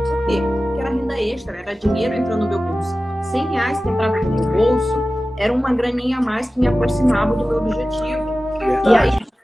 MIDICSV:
0, 0, Header, 1, 5, 480
1, 0, Start_track
1, 0, Tempo, 1195219
1, 742, Time_signature, 4, 2, 24, 8
1, 3688, End_track
2, 0, Start_track
2, 0, Title_t, "Flugelhorn"
2, 0, Program_c, 0, 56
2, 0, Note_on_c, 0, 70, 75
2, 569, Note_off_c, 0, 70, 0
2, 766, Note_on_c, 0, 65, 72
2, 1092, Note_on_c, 0, 67, 72
2, 1098, Note_off_c, 0, 65, 0
2, 1547, Note_on_c, 0, 69, 79
2, 1553, Note_off_c, 0, 67, 0
2, 1702, Note_off_c, 0, 69, 0
2, 1705, Note_on_c, 0, 69, 80
2, 2167, Note_off_c, 0, 69, 0
2, 2665, Note_on_c, 0, 62, 68
2, 2968, Note_off_c, 0, 62, 0
2, 2988, Note_on_c, 0, 63, 71
2, 3449, Note_off_c, 0, 63, 0
2, 3458, Note_on_c, 0, 67, 73
2, 3607, Note_off_c, 0, 67, 0
2, 3621, Note_on_c, 0, 67, 83
2, 3688, Note_off_c, 0, 67, 0
2, 3688, End_track
3, 0, Start_track
3, 0, Title_t, "Grand piano"
3, 0, Program_c, 1, 0
3, 0, Control_c, 1, 64, 127
3, 104, Note_on_c, 1, 55, 39
3, 108, Note_on_c, 1, 58, 37
3, 110, Note_on_c, 1, 62, 40
3, 112, Note_on_c, 1, 64, 46
3, 733, Note_on_c, 1, 67, 45
3, 740, Note_on_c, 1, 57, 38
3, 742, Note_off_c, 1, 55, 0
3, 744, Note_off_c, 1, 58, 0
3, 744, Note_on_c, 1, 60, 42
3, 745, Note_off_c, 1, 62, 0
3, 746, Note_off_c, 1, 64, 0
3, 747, Control_c, 1, 64, 0
3, 753, Note_on_c, 1, 76, 46
3, 828, Control_c, 1, 64, 127
3, 1691, Note_off_c, 1, 57, 0
3, 1697, Note_on_c, 1, 57, 37
3, 1710, Note_on_c, 1, 62, 37
3, 2654, Note_on_c, 1, 51, 38
3, 2656, Note_off_c, 1, 67, 0
3, 2659, Note_off_c, 1, 57, 0
3, 2659, Note_on_c, 1, 53, 39
3, 2662, Note_off_c, 1, 60, 0
3, 2665, Note_off_c, 1, 62, 0
3, 2665, Control_c, 1, 64, 0
3, 2666, Note_off_c, 1, 76, 0
3, 2670, Note_on_c, 1, 47, 39
3, 2673, Note_on_c, 1, 74, 48
3, 2742, Control_c, 1, 64, 127
3, 3688, Note_off_c, 1, 47, 0
3, 3688, Note_off_c, 1, 51, 0
3, 3688, Note_off_c, 1, 53, 0
3, 3688, Note_off_c, 1, 74, 0
3, 3688, End_track
4, 0, Start_track
4, 0, Title_t, "Upright bass"
4, 0, Program_c, 2, 32
4, 0, Note_on_c, 2, 36, 65
4, 566, Note_off_c, 2, 36, 0
4, 741, Note_on_c, 2, 41, 68
4, 1527, Note_off_c, 2, 41, 0
4, 1543, Note_on_c, 2, 42, 49
4, 1690, Note_off_c, 2, 42, 0
4, 1696, Note_on_c, 2, 36, 66
4, 2642, Note_off_c, 2, 36, 0
4, 2658, Note_on_c, 2, 31, 61
4, 3603, Note_off_c, 2, 31, 0
4, 3614, Note_on_c, 2, 35, 64
4, 3688, Note_off_c, 2, 35, 0
4, 3688, End_track
5, 0, Start_track
5, 0, Title_t, "Muted upright bass strokes"
5, 583, Note_on_c, 9, 29, 30
5, 623, Note_off_c, 9, 29, 0
5, 3688, End_track
0, 0, End_of_file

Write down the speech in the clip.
Por quê? Porque era renda extra, era dinheiro entrando no meu bolso. 100 reais que entrava no meu bolso era uma graninha a mais que me aproximava do meu objetivo. Verdade. E aí,